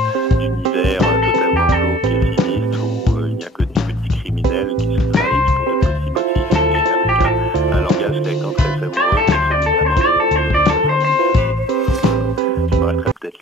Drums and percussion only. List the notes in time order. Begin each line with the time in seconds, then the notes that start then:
0.31 kick, closed hi-hat
0.65 closed hi-hat
0.84 kick
1.00 snare, closed hi-hat
1.35 snare, closed hi-hat
1.69 kick, closed hi-hat
2.04 closed hi-hat
2.22 kick
2.38 snare, closed hi-hat
2.72 snare, open hi-hat
3.07 kick, closed hi-hat
3.41 closed hi-hat
3.60 kick
3.76 snare, closed hi-hat
4.10 kick, closed hi-hat
4.44 kick, closed hi-hat
4.79 closed hi-hat
4.98 kick, snare
5.13 snare, closed hi-hat
5.48 kick, closed hi-hat
5.82 kick, closed hi-hat
6.17 closed hi-hat
6.36 kick
6.51 snare, closed hi-hat
6.86 closed hi-hat
7.21 kick, closed hi-hat
7.55 closed hi-hat
7.74 kick
7.89 snare, closed hi-hat
8.24 open hi-hat
8.58 kick, closed hi-hat
8.93 closed hi-hat
9.12 kick
9.27 snare, closed hi-hat
9.62 closed hi-hat
9.97 kick, closed hi-hat
10.31 closed hi-hat
10.50 kick
10.66 snare, closed hi-hat
11.00 open hi-hat
11.34 kick, closed hi-hat
11.69 closed hi-hat
11.88 kick
12.03 snare, closed hi-hat
12.38 closed hi-hat
12.73 kick, closed hi-hat
13.07 closed hi-hat